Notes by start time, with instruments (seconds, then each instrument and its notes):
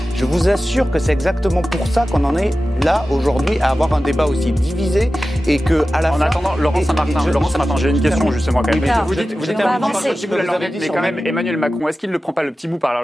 Already playing: sub bass A#1, ambient pad A#3 F4 A4 D5
0.11 closed hi-hat
0.19 open hi-hat
0.33 closed hi-hat
0.40 kick, cross-stick
0.55 cross-stick
0.63 open hi-hat
0.76 closed hi-hat
1.06 kick, open hi-hat
1.20 closed hi-hat
1.50 kick, open hi-hat
1.64 cross-stick, closed hi-hat
1.72 finger snap
1.85 kick, closed hi-hat
1.94 open hi-hat
2.08 closed hi-hat
2.15 sub bass C2, ambient pad E4 G4 C5, kick, cross-stick
2.30 cross-stick
2.38 open hi-hat
2.52 closed hi-hat
2.81 finger snap, kick, open hi-hat
2.96 cross-stick, closed hi-hat
3.25 open hi-hat
3.39 cross-stick, closed hi-hat
3.47 finger snap
3.61 closed hi-hat
3.69 open hi-hat
3.83 closed hi-hat
3.91 kick, cross-stick
4.05 cross-stick
4.13 open hi-hat
4.27 closed hi-hat
4.57 kick, open hi-hat
4.70 closed hi-hat
5.00 kick, open hi-hat
5.14 cross-stick, closed hi-hat
5.22 finger snap
5.36 kick, closed hi-hat
5.44 open hi-hat
5.58 closed hi-hat
5.66 sub bass D2, ambient pad A3 D4 F4 C5, kick, cross-stick
5.80 cross-stick
5.88 open hi-hat
6.02 closed hi-hat
6.32 finger snap, kick, open hi-hat
6.46 cross-stick, closed hi-hat
6.76 open hi-hat
6.89 cross-stick, closed hi-hat
6.97 finger snap
7.11 closed hi-hat
7.19 open hi-hat
7.33 closed hi-hat
7.41 kick, cross-stick
7.55 cross-stick, closed hi-hat
7.63 open hi-hat
7.77 closed hi-hat
7.99 closed hi-hat
8.07 kick, open hi-hat
8.20 cross-stick, closed hi-hat
8.51 kick, open hi-hat
8.64 cross-stick, closed hi-hat
8.72 finger snap
8.86 kick, closed hi-hat
8.95 open hi-hat
9.08 closed hi-hat
9.17 ambient pad A#3 F4 G4 D5
10.92 ambient pad A4